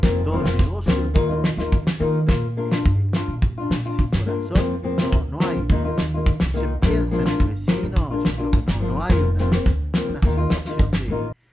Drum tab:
SD |o--oo-o---oo-o--|o--o--o---o--o--|o--o--o---o--o--|o--o--o---o--o--|
BD |o---o---o---o---|o---o---o---o---|o---o---o---o---|o---o---o---o---|

SD |o-ooo-o---oo-o--|
BD |o---o---o---o---|